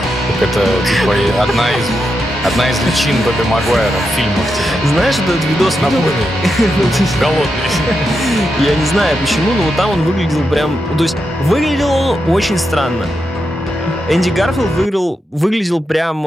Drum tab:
CC |x---------------|----------------|----------------|----------------|
RD |--x-x-x-x-x-x-x-|x-x-x-x-x-x-x-x-|x-x-x-x-x-x-x-x-|x-x-x-x-x-x-x-x-|
SD |----o-------o---|----oo------o---|----o-------o---|----o-------o---|
T2 |----------------|----------------|----------------|----------------|
FT |----------------|----------------|----------------|----------------|
BD |o-o-----o-----o-|o-o-----o-----o-|o-o-----o-----o-|o-o-----o-----o-|

CC |----------------|----------------|
RD |----------------|----------------|
SD |----o-----------|----o-----------|
T2 |--------o-----o-|--------o-----o-|
FT |o--o--o-o--ooo-o|o--o--o-o--ooo-o|
BD |o---o---o---o---|o---o---o---o---|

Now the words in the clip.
Так это, типа, одна из, одна из личин Тоби Магуайра в фильмах, типа. Знаешь, этот видос видел? Напуганный, Ну, голодный. Я не знаю почему, но вот там он выглядел прям... То есть выглядел он очень странно. Э, Энди Гарфилд выиграл, выглядел прям...